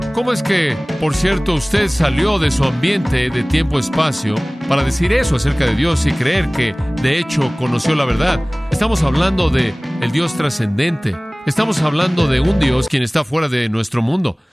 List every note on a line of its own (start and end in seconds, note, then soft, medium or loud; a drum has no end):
0.00 0.83 D3 medium
0.00 0.84 A3 medium
0.00 0.43 A3 medium
0.00 0.84 C#5 loud
0.00 closed hi-hat medium
0.00 darbuka tek soft
0.45 0.59 B3 medium
0.45 snare medium
0.45 closed hi-hat medium
0.45 darbuka tek medium
0.69 1.10 D4 medium
0.69 snare soft
0.69 darbuka tek soft
0.88 1.27 D3 medium
0.88 1.28 A3 medium
0.88 1.28 C#5 medium
0.88 snare loud
0.88 closed hi-hat medium
0.88 darbuka tek soft
1.13 1.72 F#1 medium
1.13 1.30 F#4 medium
1.13 snare soft
1.31 1.47 D3 medium
1.31 1.47 A3 medium
1.31 1.74 A3 medium
1.31 1.48 D4 loud
1.31 closed hi-hat medium
1.31 darbuka tek medium
1.57 closed hi-hat soft
1.57 darbuka tek soft
1.74 2.39 B1 medium
1.74 4.31 F#3 medium
1.74 1.89 B3 medium
1.74 4.32 B3 medium
1.74 4.33 C#4 medium
1.74 kick loud
1.74 closed hi-hat medium
1.74 darbuka tek soft
2.00 2.41 C#4 medium
2.00 snare medium
2.19 snare medium
2.19 closed hi-hat medium
2.19 darbuka tek medium
2.43 2.61 B1 medium
2.43 2.60 E4 medium
2.43 kick medium
2.43 darbuka tek soft
2.62 3.04 A3 medium
2.62 snare loud
2.62 closed hi-hat medium
2.62 darbuka tek soft
2.88 snare soft
3.05 3.20 B3 medium
3.05 kick medium
3.05 closed hi-hat medium
3.05 darbuka tek medium
3.30 3.71 C#4 medium
3.30 snare soft
3.30 darbuka tek soft
3.49 3.71 B1 medium
3.49 closed hi-hat medium
3.49 darbuka tek soft
3.73 3.91 E4 medium
3.92 4.34 A3 medium
3.92 snare soft
3.92 closed hi-hat medium
3.92 darbuka tek medium
4.17 darbuka tek medium
4.36 4.75 F#3 medium
4.36 4.50 B3 medium
4.36 4.76 B3 medium
4.36 4.76 C#4 loud
4.36 snare loud
4.36 closed hi-hat medium
4.36 darbuka tek soft
4.61 5.02 C#4 medium
4.61 snare soft
4.79 5.19 B1 medium
4.79 4.95 F#3 medium
4.79 4.95 B3 medium
4.79 4.95 E4 loud
4.79 snare medium
4.79 closed hi-hat medium
4.79 darbuka tek medium
5.04 5.21 E4 medium
5.04 kick medium
5.04 darbuka tek soft
5.22 5.87 B1 loud
5.22 7.79 E3 medium
5.22 5.65 A3 medium
5.22 7.80 A3 medium
5.22 7.80 D4 loud
5.22 kick loud
5.22 closed hi-hat medium
5.22 darbuka tek soft
5.48 snare soft
5.66 5.81 C4 medium
5.66 snare soft
5.66 closed hi-hat medium
5.66 darbuka tek medium
5.91 6.08 D2 medium
5.91 6.32 E4 medium
5.91 closed hi-hat soft
5.91 darbuka tek soft
6.10 snare loud
6.10 open hi-hat medium
6.10 darbuka tek soft
6.34 6.52 G4 medium
6.34 kick medium
6.54 6.95 A3 medium
6.54 closed hi-hat medium
6.54 darbuka tek medium
6.78 kick medium
6.78 darbuka tek soft
6.97 7.11 C4 medium
6.97 closed hi-hat medium
6.97 darbuka tek soft
7.22 7.63 E4 medium
7.41 snare medium
7.41 closed hi-hat medium
7.41 darbuka tek medium
7.65 7.82 G4 medium
7.65 snare soft
7.65 darbuka tek soft
7.84 8.23 E3 medium
7.84 8.26 A3 medium
7.84 8.24 A3 medium
7.84 8.24 D4 loud
7.84 snare loud
7.84 closed hi-hat medium
7.84 darbuka tek soft
8.10 8.68 F#1 loud
8.10 snare soft
8.28 8.43 E3 medium
8.28 8.43 A3 medium
8.28 8.42 C4 medium
8.28 8.44 E4 loud
8.28 closed hi-hat medium
8.28 darbuka tek medium
8.52 8.71 E4 medium
8.52 closed hi-hat soft
8.52 darbuka tek soft
8.71 9.35 B1 loud
8.71 10.43 E3 medium
8.71 10.43 F#3 medium
8.71 10.44 B3 loud
8.71 kick loud
8.71 closed hi-hat medium
8.71 darbuka tek soft
8.96 9.13 F#4 medium
8.96 snare soft
9.14 9.56 A3 medium
9.14 snare medium
9.14 closed hi-hat medium
9.14 darbuka tek medium
9.40 9.57 D2 medium
9.40 kick medium
9.40 darbuka tek soft
9.58 9.72 B3 medium
9.58 snare loud
9.58 closed hi-hat medium
9.58 darbuka tek soft
9.83 10.24 D4 medium
9.83 snare soft
10.02 darbuka tek medium
10.26 10.43 F#4 medium
10.26 darbuka tek soft
10.45 10.67 G#3 medium
10.89 11.03 G#3 medium
11.13 11.30 A3 medium
11.32 11.55 G#4 medium
11.56 11.75 E4 medium
11.56 snare soft
11.76 11.90 A3 medium
11.76 snare medium
12.01 snare medium
12.18 12.83 B1 loud
12.18 12.88 D3 medium
12.18 12.88 A3 medium
12.18 12.61 A3 medium
12.18 12.88 A4 medium
12.18 12.88 B4 medium
12.18 12.88 C#5 loud
12.18 12.88 A5 medium
12.18 kick loud
12.18 closed hi-hat medium
12.18 darbuka tek soft
12.45 snare soft
12.63 12.76 B3 medium
12.63 snare medium
12.63 closed hi-hat medium
12.63 darbuka tek loud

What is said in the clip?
¿Cómo es que, por cierto, usted salió de su ambiente de tiempo-espacio para decir eso acerca de Dios y creer que de hecho conoció la verdad. Estamos hablando de el Dios trascendente. Estamos hablando de un Dios quien está fuera de nuestro mundo.